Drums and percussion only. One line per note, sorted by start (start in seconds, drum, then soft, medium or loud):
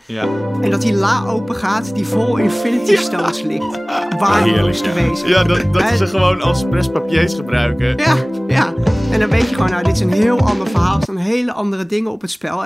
8.87 kick loud
8.87 closed hi-hat medium
8.87 crash medium
9.04 closed hi-hat medium
9.14 closed hi-hat medium
9.31 kick medium
9.31 closed hi-hat medium
9.41 snare loud
9.41 clap medium
9.41 closed hi-hat medium
9.59 closed hi-hat medium
9.68 closed hi-hat medium
9.85 kick medium
9.85 closed hi-hat medium
9.95 closed hi-hat medium
10.13 closed hi-hat soft
10.22 closed hi-hat medium
10.39 kick medium
10.39 closed hi-hat medium
10.49 snare loud
10.49 clap medium
10.49 closed hi-hat medium
10.66 snare medium
10.66 closed hi-hat medium
10.76 kick medium
10.76 closed hi-hat medium
10.93 closed hi-hat soft